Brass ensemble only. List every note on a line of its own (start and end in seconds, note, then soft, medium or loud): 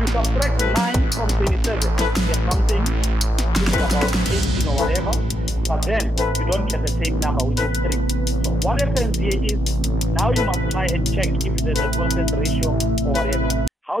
0.59 0.71 C4 medium
0.59 0.71 E4 medium
0.59 0.71 A4 medium
0.59 0.71 B4 loud
1.99 2.06 C4 medium
1.99 2.06 E4 medium
1.99 2.06 A4 medium
1.99 2.06 B4 loud
3.73 3.85 C4 loud
3.73 3.85 E4 medium
3.73 3.85 A4 medium
3.73 3.85 B4 loud
4.00 4.07 C4 medium
4.00 4.07 E4 medium
4.00 4.07 A4 medium
4.00 4.07 B4 medium
4.78 4.85 C4 medium
4.78 4.85 E4 medium
4.78 4.85 A4 medium
4.78 4.85 B4 medium
6.18 6.29 C4 medium
6.18 6.29 E4 medium
6.18 6.29 A4 medium
6.18 6.29 B4 loud
7.57 7.64 C4 medium
7.57 7.64 E4 medium
7.57 7.64 A4 medium
7.57 7.64 B4 loud
10.36 10.43 C4 medium
10.36 10.43 E4 medium
10.36 10.43 A4 medium
10.36 10.43 B4 loud
11.76 11.87 C4 medium
11.76 11.87 E4 medium
11.76 11.87 A4 medium
11.76 11.87 B4 medium
13.15 13.22 C4 medium
13.15 13.22 E4 medium
13.15 13.22 A4 medium
13.15 13.22 B4 loud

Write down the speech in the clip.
you subtract 9 from 27, you get something, could be about 18 or whatever, but then you don't get the same number, which is 3. So what happens here is now you must try and check if there's a constant ratio or whatever. How